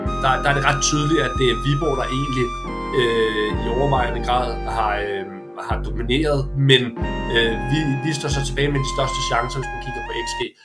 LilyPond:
<<
  \new Staff \with { instrumentName = "Flute" } { \time 4/4 \key f \dorian \tempo 4 = 69 ees'''8 ees'''4. d'''4 c'''4 | bes''8. g''4. r4. r16 | bes''8 aes''4 aes''8 c'''4 aes''16 aes''16 bes''8 | }
  \new Staff \with { instrumentName = "Grand piano" } { \time 4/4 \key f \dorian <f aes c' ees' g'>2. <f aes c' ees' bes'>4 | <f g a bes d' g'>1 | <f g aes c' ees'>1 | }
  \new Staff \with { instrumentName = "808-style bass" } { \clef bass \time 4/4 \key f \dorian f,,4. f,,2~ f,,8 | g,,8 g,,4~ g,,16 r8. g,,4 r8 | f,,4 r8 f,,2~ f,,8 | }
>>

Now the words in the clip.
der, der er det ret tydeligt, at det er Viborg, der egentlig øh, i overvejende grad har, øh, har domineret, men øh, vi, vi står så tilbage med de største chancer, hvis man kigger på XG.